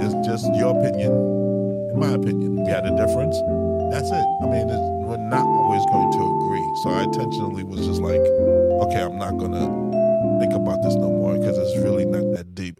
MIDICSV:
0, 0, Header, 1, 3, 480
1, 0, Start_track
1, 0, Key_signature, -1, "major"
1, 0, Tempo, 612245
1, 336, Time_signature, 4, 2, 24, 8
1, 9689, End_track
2, 0, Start_track
2, 0, Title_t, "Vibraphone"
2, 0, Program_c, 0, 11
2, 102, Note_on_c, 0, 77, 96
2, 209, Note_off_c, 0, 77, 0
2, 339, Note_on_c, 0, 76, 93
2, 585, Note_off_c, 0, 76, 0
2, 587, Note_on_c, 0, 74, 83
2, 734, Note_off_c, 0, 74, 0
2, 737, Note_on_c, 0, 72, 79
2, 825, Note_off_c, 0, 72, 0
2, 826, Note_on_c, 0, 74, 71
2, 1510, Note_off_c, 0, 74, 0
2, 2018, Note_on_c, 0, 76, 69
2, 2249, Note_off_c, 0, 76, 0
2, 2259, Note_on_c, 0, 76, 81
2, 2946, Note_off_c, 0, 76, 0
2, 2978, Note_on_c, 0, 77, 78
2, 3218, Note_on_c, 0, 79, 81
2, 3224, Note_off_c, 0, 77, 0
2, 3326, Note_off_c, 0, 79, 0
2, 3460, Note_on_c, 0, 76, 74
2, 3567, Note_off_c, 0, 76, 0
2, 3698, Note_on_c, 0, 77, 83
2, 4177, Note_on_c, 0, 81, 100
2, 4191, Note_off_c, 0, 77, 0
2, 4420, Note_on_c, 0, 79, 84
2, 4424, Note_off_c, 0, 81, 0
2, 4661, Note_on_c, 0, 81, 79
2, 4665, Note_off_c, 0, 79, 0
2, 5827, Note_off_c, 0, 81, 0
2, 6345, Note_on_c, 0, 72, 90
2, 6825, Note_on_c, 0, 77, 102
2, 6835, Note_off_c, 0, 72, 0
2, 7782, Note_on_c, 0, 76, 93
2, 7809, Note_off_c, 0, 77, 0
2, 8503, Note_on_c, 0, 74, 77
2, 8521, Note_off_c, 0, 76, 0
2, 8986, Note_on_c, 0, 72, 67
2, 8994, Note_off_c, 0, 74, 0
2, 9670, Note_off_c, 0, 72, 0
2, 9689, End_track
3, 0, Start_track
3, 0, Title_t, "Tine electric piano"
3, 0, Program_c, 1, 4
3, 0, Note_on_c, 1, 47, 90
3, 0, Note_on_c, 1, 56, 78
3, 0, Note_on_c, 1, 61, 79
3, 0, Note_on_c, 1, 63, 81
3, 0, Note_on_c, 1, 66, 98
3, 257, Note_off_c, 1, 47, 0
3, 260, Note_off_c, 1, 56, 0
3, 264, Note_off_c, 1, 61, 0
3, 268, Note_off_c, 1, 63, 0
3, 271, Note_off_c, 1, 66, 0
3, 326, Note_on_c, 1, 46, 66
3, 333, Note_on_c, 1, 55, 57
3, 339, Note_on_c, 1, 60, 58
3, 346, Note_on_c, 1, 62, 62
3, 355, Note_on_c, 1, 65, 76
3, 686, Note_off_c, 1, 46, 0
3, 689, Note_off_c, 1, 55, 0
3, 693, Note_off_c, 1, 60, 0
3, 696, Note_off_c, 1, 62, 0
3, 700, Note_off_c, 1, 65, 0
3, 803, Note_on_c, 1, 46, 71
3, 811, Note_on_c, 1, 55, 62
3, 816, Note_on_c, 1, 60, 63
3, 825, Note_on_c, 1, 62, 66
3, 831, Note_on_c, 1, 67, 77
3, 1314, Note_off_c, 1, 46, 0
3, 1318, Note_off_c, 1, 55, 0
3, 1320, Note_off_c, 1, 60, 0
3, 1325, Note_off_c, 1, 62, 0
3, 1328, Note_off_c, 1, 67, 0
3, 1520, Note_on_c, 1, 46, 70
3, 1527, Note_on_c, 1, 55, 67
3, 1533, Note_on_c, 1, 60, 69
3, 1541, Note_on_c, 1, 62, 66
3, 1548, Note_on_c, 1, 67, 81
3, 2032, Note_off_c, 1, 46, 0
3, 2035, Note_off_c, 1, 55, 0
3, 2039, Note_off_c, 1, 60, 0
3, 2043, Note_off_c, 1, 62, 0
3, 2046, Note_off_c, 1, 67, 0
3, 2243, Note_on_c, 1, 41, 66
3, 2249, Note_on_c, 1, 57, 63
3, 2257, Note_on_c, 1, 60, 60
3, 2264, Note_on_c, 1, 64, 63
3, 2271, Note_on_c, 1, 67, 68
3, 2605, Note_off_c, 1, 41, 0
3, 2608, Note_off_c, 1, 57, 0
3, 2611, Note_off_c, 1, 60, 0
3, 2615, Note_off_c, 1, 64, 0
3, 2619, Note_off_c, 1, 67, 0
3, 2720, Note_on_c, 1, 41, 69
3, 2727, Note_on_c, 1, 57, 66
3, 2735, Note_on_c, 1, 60, 65
3, 2744, Note_on_c, 1, 52, 65
3, 2748, Note_on_c, 1, 67, 75
3, 3232, Note_off_c, 1, 41, 0
3, 3236, Note_off_c, 1, 57, 0
3, 3239, Note_off_c, 1, 60, 0
3, 3244, Note_off_c, 1, 52, 0
3, 3246, Note_off_c, 1, 67, 0
3, 3444, Note_on_c, 1, 41, 65
3, 3452, Note_on_c, 1, 57, 54
3, 3461, Note_on_c, 1, 60, 55
3, 3465, Note_on_c, 1, 52, 55
3, 3473, Note_on_c, 1, 67, 65
3, 3954, Note_off_c, 1, 41, 0
3, 3958, Note_off_c, 1, 57, 0
3, 3962, Note_off_c, 1, 60, 0
3, 3965, Note_off_c, 1, 52, 0
3, 3969, Note_off_c, 1, 67, 0
3, 4164, Note_on_c, 1, 50, 71
3, 4168, Note_on_c, 1, 57, 60
3, 4174, Note_on_c, 1, 60, 62
3, 4179, Note_on_c, 1, 64, 64
3, 4187, Note_on_c, 1, 65, 59
3, 4192, Note_on_c, 1, 67, 74
3, 4525, Note_off_c, 1, 50, 0
3, 4527, Note_off_c, 1, 57, 0
3, 4530, Note_off_c, 1, 60, 0
3, 4532, Note_off_c, 1, 64, 0
3, 4536, Note_off_c, 1, 65, 0
3, 4539, Note_off_c, 1, 67, 0
3, 4643, Note_on_c, 1, 50, 73
3, 4647, Note_on_c, 1, 57, 66
3, 4655, Note_on_c, 1, 60, 64
3, 4659, Note_on_c, 1, 64, 63
3, 4665, Note_on_c, 1, 65, 63
3, 4670, Note_on_c, 1, 67, 77
3, 5154, Note_off_c, 1, 50, 0
3, 5156, Note_off_c, 1, 57, 0
3, 5160, Note_off_c, 1, 60, 0
3, 5162, Note_off_c, 1, 64, 0
3, 5164, Note_off_c, 1, 65, 0
3, 5167, Note_off_c, 1, 67, 0
3, 5362, Note_on_c, 1, 50, 74
3, 5366, Note_on_c, 1, 57, 69
3, 5371, Note_on_c, 1, 60, 68
3, 5379, Note_on_c, 1, 64, 72
3, 5383, Note_on_c, 1, 65, 72
3, 5390, Note_on_c, 1, 68, 66
3, 5440, Note_on_c, 1, 69, 84
3, 5446, Note_off_c, 1, 68, 0
3, 5873, Note_off_c, 1, 50, 0
3, 5875, Note_off_c, 1, 57, 0
3, 5877, Note_off_c, 1, 60, 0
3, 5881, Note_off_c, 1, 64, 0
3, 5883, Note_off_c, 1, 65, 0
3, 5912, Note_off_c, 1, 69, 0
3, 6083, Note_on_c, 1, 41, 81
3, 6091, Note_on_c, 1, 57, 71
3, 6096, Note_on_c, 1, 60, 78
3, 6105, Note_on_c, 1, 63, 70
3, 6112, Note_on_c, 1, 67, 86
3, 6445, Note_off_c, 1, 41, 0
3, 6448, Note_off_c, 1, 57, 0
3, 6451, Note_off_c, 1, 60, 0
3, 6456, Note_off_c, 1, 63, 0
3, 6459, Note_off_c, 1, 67, 0
3, 6565, Note_on_c, 1, 41, 72
3, 6571, Note_on_c, 1, 57, 67
3, 6576, Note_on_c, 1, 60, 66
3, 6585, Note_on_c, 1, 63, 67
3, 6593, Note_on_c, 1, 64, 63
3, 6642, Note_on_c, 1, 65, 78
3, 6647, Note_off_c, 1, 64, 0
3, 7075, Note_off_c, 1, 41, 0
3, 7078, Note_off_c, 1, 57, 0
3, 7080, Note_off_c, 1, 60, 0
3, 7085, Note_off_c, 1, 63, 0
3, 7113, Note_off_c, 1, 65, 0
3, 7280, Note_on_c, 1, 41, 60
3, 7289, Note_on_c, 1, 57, 55
3, 7296, Note_on_c, 1, 60, 57
3, 7303, Note_on_c, 1, 63, 58
3, 7310, Note_on_c, 1, 65, 69
3, 7520, Note_on_c, 1, 47, 93
3, 7526, Note_on_c, 1, 56, 81
3, 7528, Note_off_c, 1, 41, 0
3, 7531, Note_off_c, 1, 63, 0
3, 7533, Note_off_c, 1, 57, 0
3, 7534, Note_on_c, 1, 61, 81
3, 7536, Note_off_c, 1, 60, 0
3, 7541, Note_on_c, 1, 63, 82
3, 7543, Note_off_c, 1, 65, 0
3, 7548, Note_on_c, 1, 66, 99
3, 7935, Note_off_c, 1, 47, 0
3, 7938, Note_off_c, 1, 56, 0
3, 7942, Note_off_c, 1, 61, 0
3, 7945, Note_off_c, 1, 63, 0
3, 7949, Note_off_c, 1, 66, 0
3, 8003, Note_on_c, 1, 46, 67
3, 8009, Note_on_c, 1, 55, 61
3, 8017, Note_on_c, 1, 60, 64
3, 8024, Note_on_c, 1, 62, 63
3, 8031, Note_on_c, 1, 65, 72
3, 8364, Note_off_c, 1, 46, 0
3, 8368, Note_off_c, 1, 55, 0
3, 8372, Note_off_c, 1, 60, 0
3, 8375, Note_off_c, 1, 62, 0
3, 8379, Note_off_c, 1, 65, 0
3, 8482, Note_on_c, 1, 46, 69
3, 8490, Note_on_c, 1, 55, 65
3, 8495, Note_on_c, 1, 60, 60
3, 8503, Note_on_c, 1, 62, 64
3, 8512, Note_on_c, 1, 65, 80
3, 8993, Note_off_c, 1, 46, 0
3, 8997, Note_off_c, 1, 55, 0
3, 8999, Note_off_c, 1, 60, 0
3, 9004, Note_off_c, 1, 62, 0
3, 9008, Note_off_c, 1, 65, 0
3, 9205, Note_on_c, 1, 46, 60
3, 9211, Note_on_c, 1, 55, 57
3, 9219, Note_on_c, 1, 60, 54
3, 9225, Note_on_c, 1, 62, 57
3, 9232, Note_on_c, 1, 64, 53
3, 9283, Note_on_c, 1, 65, 68
3, 9287, Note_off_c, 1, 64, 0
3, 9689, Note_off_c, 1, 46, 0
3, 9689, Note_off_c, 1, 55, 0
3, 9689, Note_off_c, 1, 60, 0
3, 9689, Note_off_c, 1, 62, 0
3, 9689, Note_off_c, 1, 65, 0
3, 9689, End_track
0, 0, End_of_file